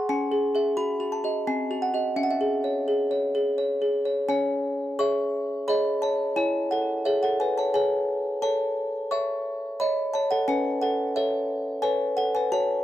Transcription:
0.09 C#4 G#5
0.32 G#4
0.55 G#4 E5
0.77 F#4 B5
1.00 F#4
1.12 A5
1.24 F#4 D#5
1.47 C4 G#5
1.71 F#4
1.82 F#5
1.94 F#4 D#5
2.16 C#4 E5
2.23 F#5
2.31 E5
2.41 G#4
2.64 C#5
2.88 G#4
3.11 C#5
3.35 G#4
3.58 C#5
3.82 G#4
4.05 C#5
4.29 C#4 C#5 G#5
4.99 G#4 C#5 E5 C#6
5.68 G#4 C#5 D#5 B5
6.02 C#5 A5
6.36 E4 C#5 G#5
6.71 A4 F#5
7.05 G#4 C#5 E5
7.23 A4 F#5
7.40 B4 G#5
7.58 C#5 A5
7.74 G#4 C#5 G#5
8.42 A4 C#5 A5
9.11 C#5 E5 C#6
9.80 C#5 D#5 B5
10.14 C#5 A5
10.31 A4 F#5
10.48 C#4 B4 G#5
10.81 A4 F#5
11.16 A4 C#5 E5
11.82 A4 B4 C#5 G#5
12.17 A4 F#5
12.35 B4 G#5
12.52 F#4 C#5 A5

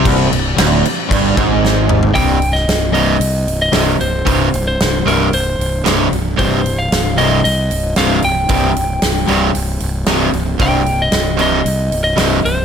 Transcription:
Already playing: C4 G4 D5
0.04 C1 C2, kick, crash
0.30 C1 C2, crash
0.56 D1 D2, snare, crash
0.85 crash
1.09 G1 G2, kick, crash
1.13 G2
1.35 G#1 G#2, kick, crash
1.65 snare
1.89 mid tom
2.03 floor tom
2.14 C1 C2 G2 C3 G5, kick, open hi-hat
2.42 open hi-hat
2.53 D#5, snare
2.68 C1, snare, open hi-hat
2.92 C2 G2 C3 D#5, open hi-hat
3.20 C2, open hi-hat
3.48 C1, open hi-hat
3.62 D#5
3.72 C1 C2 G2 C3, snare, open hi-hat
4.01 C1 C5, open hi-hat
4.25 C1 C2 G2 C3, kick, open hi-hat
4.54 C1, open hi-hat
4.68 C5
4.80 C1, snare, open hi-hat
5.06 C1 C2 G2 C3 A#4, open hi-hat
5.33 C1 C5, open hi-hat
5.59 C1, open hi-hat
5.86 C1 C2 G2 C3, snare, open hi-hat
6.13 C1, open hi-hat
6.38 C1 C2 G2 C3 C5, kick, open hi-hat
6.66 open hi-hat
6.79 F5
6.92 C1, snare, open hi-hat
7.18 C2 G2 C3 D#5, open hi-hat
7.44 C2 D#5, open hi-hat
7.71 C1, open hi-hat
7.96 C1 C2 G2 C3 F5, snare, open hi-hat
8.22 C1 G5, open hi-hat
8.49 C1 C2 G2 C3, kick, open hi-hat
8.76 C1, open hi-hat
9.02 C1, snare, open hi-hat
9.26 C1 C2 G2 C3, open hi-hat
9.55 C1, open hi-hat
9.80 C1, open hi-hat
10.06 C1 C2 G2 C3, snare, open hi-hat
10.33 C1, open hi-hat
10.60 C1 C2 G2 C3 G5, kick, open hi-hat
10.86 open hi-hat
11.02 D#5
11.12 C1, snare, open hi-hat
11.39 C2 G2 C3 D#5, open hi-hat
11.65 C2, open hi-hat
11.92 C1, open hi-hat
12.04 D#5
12.17 C1 C2 G2 C3, snare, open hi-hat
12.45 C1 C5, open hi-hat

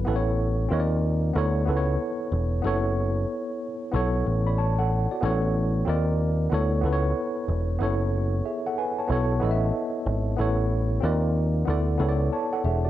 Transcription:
0.05 A1 B3 E4 A4
0.09 B4
0.16 C#5
0.69 D#2 C4 F4 A#4
0.73 C#5
0.80 D5
1.34 D2 B3 E4 A4
1.38 C#5
1.66 C#2 B3 E4 A4
1.70 B4
1.77 C#5
2.32 E1
2.62 F#1 B3 E4 A4
2.67 C#5
3.92 B1 B3 E4 A4
3.96 C#5
4.26 A1
4.47 D5 B5
4.58 C#5 A5
4.79 A4 F#5
5.11 F#4 D5
5.21 A1 B3 E4 A4
5.25 C#5
5.85 D#2 C4 F4 A#4
5.89 D5
6.50 D2 B3 E4 A4
6.54 C#5
6.81 C#2 B3 E4 A4
6.86 B4
6.93 C#5
7.48 E1
7.79 F#1 B3 E4 A4
7.83 C#5
8.46 G#4 E5
8.67 A4 F#5
8.78 B4 G#5
8.99 C#5 A5
9.08 B1 B3 E4 A4
9.12 C#5
9.40 A1 B3 E4 A4
9.45 D#5
9.51 E5
10.06 G#1
10.37 A1 B3 E4 A4
10.41 C#5
11.00 D#2 C4 F4 A#4
11.05 D5
11.65 D2 B3 E4 A4
11.70 D5
11.98 C#2 B3 E4 A4
12.02 C#5
12.09 D5
12.33 C#5 A5
12.53 A4 F#5
12.64 E1 G#4 E5
12.85 F#4 D5

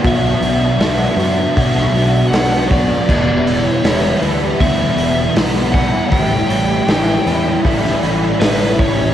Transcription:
0.03 B1 B2 F#3 B3 D4 F#4, kick, open hi-hat
0.07 E5
0.41 B1 B3 D4 F#4, open hi-hat
0.78 B1 F#3, snare, open hi-hat
0.82 B3 D4 F#4
1.16 F#2 F#4, open hi-hat
1.21 B3 D4
1.56 B1 B2 F#3 B3 D4 F#4, kick, open hi-hat
1.77 snare
1.93 B1 D4 F#4, open hi-hat
1.97 B3
2.28 B1 F#5
2.33 F#3 B3 D4 F#4, snare, open hi-hat
2.68 F#4 D5, kick, open hi-hat
2.73 B3 D4
3.09 E1 E2 B2 E3 G3 B3 E4, kick, crash
3.47 E3 G3 B3 E4, open hi-hat
3.65 C#5
3.84 E1 E3 G3 B3 E4, snare, open hi-hat
4.22 D2 E3 G3 B3 E4, open hi-hat
4.60 D2 E2 B2 E3 G3 B3 E4 E5, kick, open hi-hat
4.97 E1 E3 G3 B3 E4, open hi-hat
5.36 B1 E3 G3 B3 E4, snare, open hi-hat
5.72 E3 G3 B3 E4 F#5, kick, open hi-hat
6.09 A1 A2 E3 G3 C#4 E4 G5, kick, open hi-hat
6.47 A1 G3 C#4 E4, open hi-hat
6.87 A1 E3 G3 C#4 E4, snare, open hi-hat
7.26 E2 G3 C#4 E4, open hi-hat
7.65 A1 A2 E3 G3 C#4 E4, kick, open hi-hat
7.85 snare
8.03 A1 G3 C#4 E4, open hi-hat
8.40 A1 E3 G3 C#4 E4 B4, snare, open hi-hat
8.79 G3 C#4 E4 C#5, kick, open hi-hat

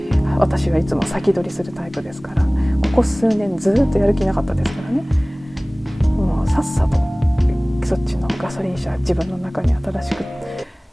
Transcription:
Already playing: G#3 C4 D#4 F4 G#4
0.10 C#2 C#3 F3 G#3 C4 D#4, kick, closed hi-hat
0.58 shaker
0.87 A#1
1.02 snare, closed hi-hat
1.49 shaker
1.94 closed hi-hat
2.23 muted upright bass stroke
2.37 C2 F3 G#3 C4 C#4 D#4, kick, shaker
2.84 snare, closed hi-hat
3.31 closed hi-hat, shaker
3.74 F1 C#3 F#3 A3 C4 D#4, closed hi-hat
4.21 closed hi-hat, shaker
4.50 F1
4.66 snare, closed hi-hat
5.11 kick, shaker
5.56 A1, closed hi-hat
5.86 snare
6.00 F1 C#3 F#3 A3 C4 D#4, kick, shaker
6.47 A5, kick, closed hi-hat
6.77 F#1, kick
6.93 A1 F5, kick, closed hi-hat, shaker
7.22 kick
7.37 A#1 C3 G#3 A#3 C4 F4, kick, closed hi-hat
7.43 C#3
7.85 shaker
8.30 snare, closed hi-hat
8.75 C2, shaker
9.21 closed hi-hat
9.64 C#2, kick, shaker
9.96 C#5 F5
10.11 C5 D#5, snare, closed hi-hat
10.41 A#4 C#5
10.58 G#4 C5, closed hi-hat, shaker

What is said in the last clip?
私はいつも先取りするタイプですからここ数年ずっとやる気なかったですからね。もうさっさとそっちのガソリン車自分の中に新しく